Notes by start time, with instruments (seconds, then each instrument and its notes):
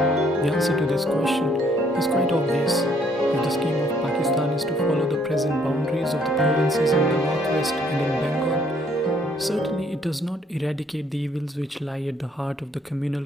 Already playing: bassoon F2, string section D#4 G#4
0.00 grand piano D#3, marimba F5
0.17 vibraphone F4, marimba G4
0.35 grand piano G#3, marimba G#4, vibraphone G#4
0.52 grand piano F3, vibraphone D#4, marimba C5
0.70 grand piano D#3, marimba G4
0.88 grand piano G3, vibraphone G4, marimba C5
1.06 bassoon A#2, grand piano G#3, vibraphone C#4, string section C#4 G#4, marimba C#5
1.24 vibraphone C4, grand piano C4, marimba G#5
1.41 grand piano C#3, marimba G#4
1.59 vibraphone A#4, marimba C5
1.77 grand piano A#3, vibraphone C4, marimba C#5
1.95 grand piano C4, vibraphone C5, marimba G#5
2.12 grand piano C#3, marimba F5
2.30 vibraphone F4, marimba G#4
2.48 grand piano A#3, marimba A#4, vibraphone A#4
2.66 grand piano F3, vibraphone C#4, marimba C5
2.84 grand piano C#3, marimba G#4
3.02 grand piano G#3, vibraphone G#4, marimba C5
3.19 grand piano G#3, vibraphone C#4, marimba C#5
3.37 vibraphone C4, grand piano C4, marimba G#5
3.55 grand piano C#3, marimba G#4
3.72 vibraphone A#4, marimba C5
3.90 grand piano A#3, vibraphone C4, marimba C#5
4.08 grand piano C4, vibraphone C5, marimba G#5
4.25 grand piano C#3, marimba F5
4.43 vibraphone F4, marimba G#4
4.60 grand piano A#3, marimba A#4, vibraphone A#4
4.79 grand piano F3, vibraphone C#4, marimba C5
4.96 grand piano C#3, marimba G#4
5.14 grand piano G#3, vibraphone G#4, marimba C5
5.32 bassoon D#2, vibraphone D#4, string section F4 G4, marimba D#5
5.49 grand piano C4, vibraphone C4, marimba G5
5.67 grand piano D#3, marimba G4
5.85 marimba C5
6.03 grand piano A#3, vibraphone C4, marimba D#5
6.21 grand piano C4, vibraphone C5, marimba G5
6.39 grand piano D#3, marimba F5
6.56 vibraphone F4, marimba G4
6.74 grand piano A#3, marimba A#4, vibraphone A#4
6.92 grand piano F3, vibraphone D#4, marimba C5
7.10 grand piano D#3, marimba G4
7.28 grand piano G3, vibraphone G4, marimba C5
7.45 vibraphone D#4, marimba D#5
7.63 grand piano C4, vibraphone C4, marimba G5
7.81 grand piano D#3, marimba G4
7.99 marimba C5
8.16 grand piano A#3, vibraphone C4, marimba D#5
8.34 grand piano C4, vibraphone C5, marimba G5
8.52 grand piano D#3, marimba F5
8.70 vibraphone F4, marimba G4
8.87 grand piano A#3, marimba A#4, vibraphone A#4
9.04 grand piano F3, vibraphone D#4, marimba C5
9.22 grand piano D#3, marimba G4
9.40 grand piano G3, vibraphone G4, marimba C5
9.57 bassoon C#2, grand piano D#3, vibraphone D#4, marimba C#5